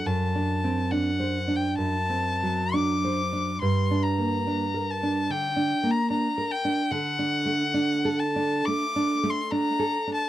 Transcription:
<<
  \new Staff \with { instrumentName = "Violin" } { \time 4/4 \key d \phrygian \tempo 4 = 70 a''4 fis''8. g''16 a''4 d'''4 | c'''8 bes''4 a''8 g''8. bes''16 bes''8 g''8 | fis''4. a''8 d'''8. c'''16 bes''8. a''16 | }
  \new Staff \with { instrumentName = "Nylon-string guitar" } { \time 4/4 \key d \phrygian \tuplet 3/2 { fis,8 d'8 c'8 d'8 c''8 d'8 fis,8 c'8 fis8 d'8 c''8 d'8 } | \tuplet 3/2 { g,8 d'8 bes8 d'8 bes'8 d'8 d8 d'8 bes8 d'8 bes'8 d'8 } | \tuplet 3/2 { d8 d'8 a8 d'8 a'8 d'8 a8 d'8 a8 d'8 a'8 d'8 } | }
>>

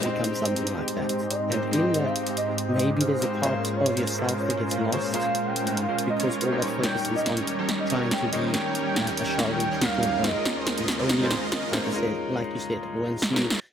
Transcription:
<<
  \new Staff \with { instrumentName = "Soft synth lead" } { \time 4/4 \key aes \major \tempo 4 = 141 ees''8 r16 c''8 r4 c''8. ees''8 c''8 | ees''8. f''8 r16 ees''8 r16 ees''8 r16 c''4 | f''8 r16 des''8 r4 des''8 r16 f''16 r16 des''16 r16 | f''8. g''8. f''8 r16 ees''8 r16 c''8 r8 |
g''8 r16 ees''8 r4 ees''8 r16 g''16 r16 ees''16 r16 | g''8 r16 g''8 r16 g''8 r16 g''8. f''4 | ees''8. c''8 r4 c''8 r16 ees''16 r16 c''16 r16 | r1 | }
  \new Staff \with { instrumentName = "Grand piano" } { \time 4/4 \key aes \major <aes c' ees' g' c''>2.~ <aes c' ees' g' c''>8 <aes c' ees' g' c''>8 | <aes c' ees' g' c''>2.~ <aes c' ees' g' c''>8 <aes c' ees' g' c''>8 | <bes des' f' aes' c''>2.~ <bes des' f' aes' c''>8 <bes des' f' aes' c''>8 | <bes des' f' aes' c''>2.~ <bes des' f' aes' c''>16 <bes des' ees' g' des''>8. |
<bes des' ees' g' des''>2.~ <bes des' ees' g' des''>8 <bes des' ees' g' des''>8 | <bes des' ees' g' des''>2.~ <bes des' ees' g' des''>8 <bes des' ees' g' des''>8 | <aes des' ees' f' bes'>2.~ <aes des' ees' f' bes'>8 <aes des' ees' f' bes'>8 | <aes des' ees' f' bes'>2.~ <aes des' ees' f' bes'>16 <aes des' ees' f' bes'>8. | }
  \new Staff \with { instrumentName = "Supersaw synth" } { \time 4/4 \key aes \major <aes c' ees' g' c''>4~ <aes c' ees' g' c''>16 <aes c' ees' g' c''>8 <aes c' ees' g' c''>8. <aes c' ees' g' c''>8 <aes c' ees' g' c''>8 <aes c' ees' g' bes'>8 | <aes c' ees' g' c''>4~ <aes c' ees' g' c''>16 <aes c' ees' g' c''>8 <aes c' ees' g' c''>4 <aes c' ees' g' c''>16 <aes c' ees' g' f''>4 | <aes des' f' bes' c''>4~ <aes des' f' bes' c''>16 <aes des' f' bes' c''>8 <aes des' f' bes' c''>8. <aes des' f' bes' c''>8 <aes des' f' bes' c''>8 <aes des' f' bes' c''>8 | <aes des' f' bes' c''>4~ <aes des' f' bes' c''>16 <aes des' f' bes' c''>8 <aes des' f' bes' c''>8. <aes des' f' bes' des''>4 <g des' ees' bes' des''>8 |
<g des' ees' bes' des''>4~ <g des' ees' bes' des''>16 <g des' ees' bes' des''>8 <g des' ees' bes' des''>8. <g des' ees' bes' des''>8 <g des' ees' bes' des''>8 <g des' ees' bes' c''>8 | <g des' ees' bes' des''>4~ <g des' ees' bes' des''>16 <g des' ees' bes' des''>8 <g des' ees' bes' des''>4 <g des' ees' bes' des''>16 <g des' ees' bes' f''>4 | <aes des' f' bes' ees''>4~ <aes des' f' bes' ees''>16 <aes des' f' bes' ees''>8 <aes des' f' bes' ees''>8. <aes des' f' bes' ees''>8 <aes des' f' bes' ees''>8 <aes des' f' bes' des''>8 | r1 | }
  \new Staff \with { instrumentName = "Ambient pad" } { \time 4/4 \key aes \major << { <aes, aes c''>1~ | <aes, aes c''>1 | <bes, aes bes'>1~ | <bes, aes bes'>2.~ <bes, aes bes'>8 <ees, ees g'>8~ |
<ees, ees g'>1~ | <ees, ees g'>1 | <des bes f'>1 | r1 | } \\ { g'1~ | g'1 | des'1~ | des'1~ |
des'1~ | des'1 | ees'1 | r1 | } >> }
  \new DrumStaff \with { instrumentName = "Drums" } \drummode { \time 4/4 hh8 hh8 hh16 hh16 hh8 hh8 hh8 hh8 hh8 | hh8 hh8 hh16 hh16 hh8 hh8 hh8 hh8 hh8 | hh8 hh8 hh16 hh16 hh8 hh8 hh8 hh8 hh8 | hh8 hh8 hh16 hh16 hh8 hh8 hh8 hh8 hh8 |
<hh sn>8 hh8 <hh sn>16 hh16 hh8 <hh sn>8 hh8 <hh sn>8 hh8 | <hh sn>8 hh8 <hh sn>16 hh16 hh8 <hh sn>8 hh8 <hh sn>8 hh8 | <hh sn>8 <hh sn>8 <hh sn>16 hh16 <hh sn>8 <hh sn>8 <hh sn>8 <hh sn>8 <hh sn>8 | r4 r4 r4 \tuplet 3/2 { sn8 sn8 sn8 } | }
>>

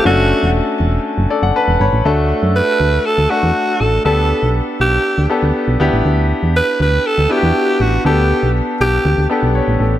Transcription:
<<
  \new Staff \with { instrumentName = "Alto saxophone" } { \time 4/4 \key d \major \tempo 4 = 120 fis'4 r2. | r4 b'4 a'8 fis'4 a'8 | a'4 r8 g'4 r4. | r4 b'8 b'8 a'8 g'4 fis'8 |
g'4 r8 g'4 r4. | }
  \new Staff \with { instrumentName = "Grand piano" } { \time 4/4 \key d \major << { r2 r8 <a' d''>16 fis''16 <b' a''>8 <cis'' b''>8~ | <cis'' b''>8 r2. r8 | r1 | r1 |
r2. cis''8 a'8 | } \\ { <a cis' d' fis' a'>4. r2 r8 | <a d' fis' a'>4. r4 <a d' fis' a'>4 r8 | <b d' g' a'>4. r4 <b d' g' a'>4 <b d' e' g'>8~ | <b d' e' g'>4 r4. <b d' e' fis' g'>4 r8 |
<b d' g' a'>4. r4 <b d' g' a'>4 r8 | } >> }
  \new Staff \with { instrumentName = "FM bass" } { \clef bass \time 4/4 \key d \major fis,,8. e,,8 r16 e,,8 r16 fis,,16 r16 fis,,16 r16 e,,16 g,,16 a,,16 | d,8. fis,8 r16 d,8 r16 d,16 r16 e,16 r8 a,,8 | d,8. b,,8 r16 b,,8 r16 d,16 r16 d,16 r16 b,,16 d,16 a,,16 | d,8. e,8 r16 d,8 r16 d,16 r16 e,16 r8 a,,8 |
d,8. b,,8 r16 b,,8 d,16 d,16 r16 b,,8 a,,16 a,,8 | }
>>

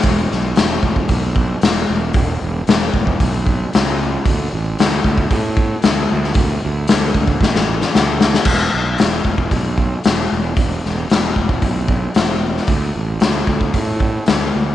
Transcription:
<<
  \new Staff \with { instrumentName = "Fingered electric bass" } { \clef bass \time 4/4 \key d \mixolydian \tempo 4 = 114 e,,8 b,,8 e,,8 e,,8 b,,4 e,,8 e,,8 | e,,8 e,,8 e,,8 e,,8 b,,4 cis,4 | d,8 a,,8 d,8 d,8 a,4 d,8 d,8 | d,8 d,8 d,8 d,8 a,,4 d,4 |
e,,8 b,,8 e,,8 e,,8 b,,4 e,,8 e,,8 | e,,8 e,,8 e,,8 e,,8 b,,4 e,,4 | d,8 a,,8 d,8 d,8 a,4 d,8 d,8 | }
  \new DrumStaff \with { instrumentName = "Drums" } \drummode { \time 4/4 <hho bd>8 sn8 <hho sn>8 bd16 bd16 <hho bd>8 bd8 <hho sn>4 | <hho bd>4 <hho sn>8 bd16 bd16 <hho bd>8 bd8 <hho sn>4 | <hho bd>4 <hho sn>8 bd16 bd16 <hho bd>8 bd8 <hho sn>8. sn16 | <hho bd>4 <hho sn>8 bd16 bd16 <bd sn>16 sn8 sn16 sn8 sn16 sn16 |
<cymc bd>4 <hho sn>8 bd16 bd16 <hho bd>8 bd8 <hho sn>4 | <hho bd>8 sn8 <hho sn>8 bd16 bd16 <hho bd>8 bd8 <hho sn>8. sn16 | <hho bd>4 <hho sn>8 bd16 bd16 <hho bd>8 bd8 <hho sn>4 | }
>>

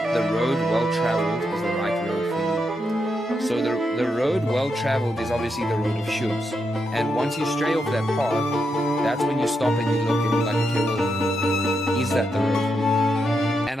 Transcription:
<<
  \new Staff \with { instrumentName = "Violin" } { \time 3/4 \key a \minor \tempo 4 = 133 gis''8 b''8 gis''8 b''8 gis''8 b''8 | a''8 c'''8 a''8 f''8 gis''8 b''8 | c'''8 a''8 c'''8 a''8 c'''8 d''16 f''16 | e''8 c'''8 a''8. g''16 gis''8. b''16 |
a''8 f''4. e''8 g''16 b''16 | a''8 f'''8 d'''8. c'''16 cis'''8. e'''16 | d'''8 b''4. a''8 r8 | \key a \phrygian bes''4 d'''8. e'''16 f'''8. d'''16 |
e'''2~ e'''8 e''16 f''16 | e''8 cis'''8 a''8. g''16 f''8 d''8 | }
  \new Staff \with { instrumentName = "Violin" } { \time 3/4 \key a \minor e''8 d''8 e''8 d''8 e''8 d''8 | c''8 f''8 f''8 ees''8 e''8 d''8 | c''8 e''8 c''8 e''8 c''8 e''8 | c''8 c''8 c''8 c''8 d''8 d''8 |
c''8 c''8 c''8 c''8 c''8 c''8 | a'8 a'8 a'8 a'8 a'8 a'8 | a'8 a'8 a'8 a'8 a'8 a'8 | \key a \phrygian bes'8 bes'8 bes'8 bes'8 bes'8 bes'8 |
bes'8 bes'8 bes'8 bes'8 bes'8 bes'8 | a'4 a'4 d''4 | }
  \new Staff \with { instrumentName = "Viola" } { \time 3/4 \key a \minor e2. | f2 e4 | a4 b16 c'16 d'8 e'8 c'8 | a'8 a'8 a'8 a'8 f'8 f'8 |
e'8 e'8 e'8 e'8 e'8 e'8 | f'8 f'8 f'8 f'8 g'8 g'8 | f'8 f'8 f'8 f'8 f'8 f'8 | \key a \phrygian d'8 d'8 d'8 d'8 d'8 d'8 |
d'8 d'8 d'8 d'8 d'8 d'8 | cis'4 cis'4 d'4 | }
  \new Staff \with { instrumentName = "Cello" } { \clef bass \time 3/4 \key a \minor d''8. c''16 b'4. gis'8 | a'16 b'16 c''8 d''8 a'8 b'8. gis'16 | gis'4 a'4. r8 | a,4 a,4 e,4 |
a,4 a,4 a,4 | d4 d4 a,4 | d4 d4 d4 | \key a \phrygian bes,4 bes,4 bes,4 |
g,4 g,4 g,4 | a,2 bes,4 | }
>>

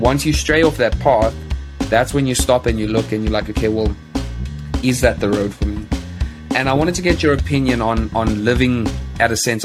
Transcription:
<<
  \new Staff \with { instrumentName = "Upright bass" } { \clef bass \time 4/4 \key des \mixolydian \tempo 4 = 102 des,8. aes,,8 r16 ces,16 des,16 ees,8 des,8 aes,,8 d,8 | ees,8. bes,,8 r16 des,16 ees,16 f,8 ees,8 bes,,8 d,8 | ees,8. bes,,8 r16 des,16 ees,16 f,8 ees,8 r16 aes,,16 ees,16 fes,16 | f,8. c,8 r16 ees,16 f,16 g,8 f,8 c,8 fes,8 | }
  \new DrumStaff \with { instrumentName = "Drums" } \drummode { \time 4/4 <bd cymr sn>8 <bd cymr>8 <cymr sn>8 <bd cymr>8 <bd cymr sn>8 <bd cymr>8 <cymr sn>8 cymr8 | <bd cymr sn>8 <bd cymr>8 <cymr sn>8 <bd cymr>8 <bd cymr sn>8 <bd cymr>8 <cymr sn>8 cymr8 | <bd cymr sn>8 <bd cymr>8 <cymr sn>8 <bd cymr>8 <bd cymr sn>8 <bd cymr>8 <cymr sn>8 cymr8 | <bd cymr sn>8 <bd cymr>8 <cymr sn>8 <bd cymr>8 <bd cymr sn>8 <bd cymr sn>8 <cymr sn>8 cymr8 | }
>>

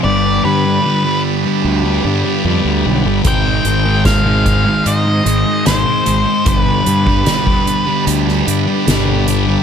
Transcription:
<<
  \new Staff \with { instrumentName = "Lead electric guitar" } { \time 4/4 \tempo 4 = 75 d''8 b'4 r2 r8 | g''4 f''4 ees''4 c''4 | b'2 r2 | }
  \new Staff \with { instrumentName = "Transistor combo organ" } { \time 4/4 <g b d' b'>1 | <aes c' ees' c''>1 | <g b d' b'>1 | }
  \new Staff \with { instrumentName = "Distorted electric guitar" } { \clef bass \time 4/4 <g, d g>8 <g, d g>16 <d g>16 <g, d g>16 <d g>8 <d g>8 <d g>16 <g, d g>16 <d g>16 <g, d g>8 <g, d g>16 <d g>16 | <aes, ees aes>8 <aes, ees aes>16 <ees aes>16 <aes, ees aes>16 <ees aes>8 <ees aes>8 <ees aes>16 <aes, ees aes>16 <ees aes>16 <aes, ees aes>8 <aes, ees aes>16 <ees aes>16 | <g, d g>8 <g, d g>16 <d g>16 <g, d g>16 <d g>8 <d g>8 <d g>16 <g, d g>16 <d g>16 <g, d g>8 <g, d g>16 <d g>16 | }
  \new Staff \with { instrumentName = "Fingered electric bass" } { \clef bass \time 4/4 g,,8 g,8 r4 d,8 g,16 r16 f,16 d,16 b,,16 g,,16 | aes,,8 aes,,4. aes,8 aes,,16 r16 aes,,16 r16 aes,,16 r16 | g,,8 g,8 r4 d,8 g,16 r16 g,,4 | }
  \new DrumStaff \with { instrumentName = "Drums" } \drummode { \time 4/4 r4 r4 r4 r4 | <hh bd>8 hh8 <hh bd sn>8 <hh bd>8 hh8 hh8 <hh sn>8 hh8 | <hh bd>8 hh16 bd16 <hh sn>16 bd16 hh8 hh16 sn16 hh8 <hh sn>8 hh8 | }
>>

